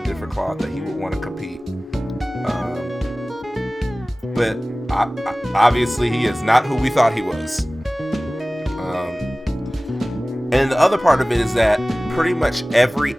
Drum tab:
HH |x-x-x-x-x-x-x-|x-x-x-x-x-x-x-|x-x-x-x-x-x-x-|x-x-x-x-x-x-x-|
SD |--o-o-o-------|----o---o-----|----o-------o-|----o-o-------|
T2 |--------------|--------------|--------------|--------------|
BD |o-o-----o-----|o-o-----o-----|o-o-----o-----|o-o-----o-----|

HH |x-x-x-x-x-x-x-|x-x-x-x-x-x-x-|x-x-x-x-------|
SD |----o---o-----|--o-o---o-o-o-|----o-----o-o-|
T2 |--------------|--------------|-----------o--|
BD |o-o-----o-----|o-o-----o-----|o-o-----o-----|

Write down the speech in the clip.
different cloth that he would want to compete. Um, but I, I, obviously, he is not who we thought he was. Um, and the other part of it is that pretty much every